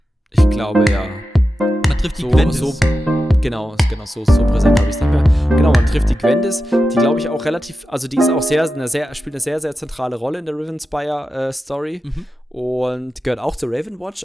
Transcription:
0.38 0.60 G#3 medium
0.38 0.60 D#4 medium
0.38 0.60 F4 medium
0.38 0.60 C5 medium
0.38 kick loud
0.74 1.25 G#3 medium
0.74 1.25 D#4 medium
0.74 1.25 F4 medium
0.74 1.25 C5 medium
0.87 finger snap loud
0.87 kick loud
1.35 kick loud
1.60 2.03 G#3 medium
1.60 2.03 D#4 medium
1.60 2.03 F4 medium
1.60 2.03 C5 loud
1.84 finger snap loud
1.84 kick loud
2.33 2.62 D#3 medium
2.33 2.62 A#3 medium
2.33 2.62 D#4 medium
2.33 2.62 G4 medium
2.33 2.62 C5 medium
2.33 kick loud
2.82 2.96 D#3 medium
2.82 2.96 A#3 medium
2.82 2.96 D#4 medium
2.82 2.96 G4 medium
2.82 2.97 C5 medium
2.82 finger snap loud
2.82 kick loud
3.06 3.64 D#3 medium
3.06 3.64 A#3 medium
3.06 3.64 D#4 medium
3.06 3.64 G4 medium
3.06 3.64 C5 medium
3.31 kick loud
3.79 finger snap loud
3.79 kick loud
4.28 4.79 G1 loud
4.28 4.50 A#3 medium
4.28 4.50 D4 medium
4.28 4.50 G4 medium
4.28 4.50 D5 loud
4.28 kick loud
4.65 5.15 A#3 medium
4.65 5.15 D4 medium
4.65 5.15 G4 medium
4.65 5.16 D5 medium
4.77 finger snap loud
4.77 kick loud
5.01 5.88 D2 medium
5.26 kick loud
5.50 5.93 A#3 medium
5.50 5.94 D4 medium
5.50 5.94 G4 medium
5.50 5.94 C5 loud
5.75 finger snap loud
5.75 kick loud
5.87 6.12 G#1 medium
6.23 6.52 A#3 medium
6.23 6.52 F4 medium
6.23 6.52 G4 medium
6.23 6.52 D5 medium
6.72 6.86 A#3 medium
6.72 6.87 F4 medium
6.72 6.87 G4 medium
6.72 6.87 C5 medium
6.96 7.54 A#3 medium
6.96 7.54 F4 medium
6.96 7.54 G4 medium
6.96 7.54 D5 medium
8.17 11.78 C4 medium
8.17 11.79 F4 medium
8.17 11.80 G#4 medium
8.17 11.82 D#5 medium

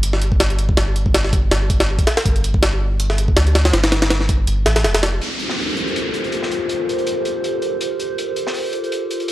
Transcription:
0.00 0.76 G1 loud
0.00 closed hi-hat medium
0.13 snare soft
0.22 closed hi-hat medium
0.32 kick medium
0.40 snare loud
0.40 closed hi-hat medium
0.50 closed hi-hat soft
0.59 closed hi-hat medium
0.69 kick medium
0.77 1.50 G1 loud
0.77 snare loud
0.77 closed hi-hat medium
0.96 closed hi-hat medium
1.06 kick medium
1.14 snare loud
1.14 closed hi-hat medium
1.25 snare soft
1.33 kick medium
1.33 closed hi-hat medium
1.51 2.05 G1 medium
1.51 snare loud
1.51 closed hi-hat medium
1.70 kick medium
1.70 closed hi-hat medium
1.80 snare loud
1.80 closed hi-hat medium
1.99 kick medium
1.99 closed hi-hat medium
2.07 snare loud
2.07 closed hi-hat medium
2.17 snare loud
2.17 closed hi-hat medium
2.25 3.35 G1 loud
2.25 kick loud
2.25 closed hi-hat medium
2.36 closed hi-hat soft
2.44 closed hi-hat medium
2.54 kick loud
2.63 snare loud
2.63 closed hi-hat medium
3.00 closed hi-hat medium
3.10 snare soft
3.18 closed hi-hat medium
3.28 kick medium
3.36 3.72 D2 medium
3.36 snare loud
3.36 closed hi-hat medium
3.47 closed hi-hat soft
3.55 snare loud
3.55 closed hi-hat medium
3.65 snare loud
3.65 closed hi-hat medium
3.73 4.46 G1 loud
3.73 snare loud
3.73 closed hi-hat medium
3.84 snare loud
3.84 closed hi-hat medium
3.92 snare loud
3.92 closed hi-hat medium
4.02 snare loud
4.02 closed hi-hat medium
4.10 snare loud
4.10 closed hi-hat medium
4.21 snare soft
4.29 kick medium
4.29 closed hi-hat medium
4.47 4.65 G1 medium
4.47 closed hi-hat medium
4.66 4.86 A1 medium
4.66 snare loud
4.66 closed hi-hat medium
4.76 snare loud
4.76 closed hi-hat medium
4.84 5.20 F1 medium
4.84 snare loud
4.84 closed hi-hat medium
4.95 snare loud
4.95 closed hi-hat medium
5.03 snare loud
5.03 closed hi-hat medium
5.21 9.31 F4 medium
5.21 9.31 G4 medium
5.21 9.31 A4 medium
5.21 9.31 A#4 medium
5.21 9.31 C5 medium
5.21 closed hi-hat medium
5.21 downlifter medium
5.39 closed hi-hat medium
5.49 snare soft
5.58 open hi-hat medium
5.77 closed hi-hat medium
5.87 closed hi-hat soft
5.96 closed hi-hat medium
6.14 closed hi-hat medium
6.24 closed hi-hat soft
6.32 closed hi-hat medium
6.43 snare soft
6.51 closed hi-hat medium
6.69 closed hi-hat medium
6.89 closed hi-hat medium
6.98 closed hi-hat soft
7.07 closed hi-hat medium
7.25 closed hi-hat medium
7.44 closed hi-hat medium
7.62 closed hi-hat medium
7.81 closed hi-hat medium
8.00 closed hi-hat medium
8.18 closed hi-hat medium
8.36 closed hi-hat medium
8.47 snare soft
8.54 open hi-hat medium
8.73 closed hi-hat medium
8.84 closed hi-hat soft
8.92 closed hi-hat medium
9.11 closed hi-hat medium
9.20 closed hi-hat soft
9.28 closed hi-hat medium

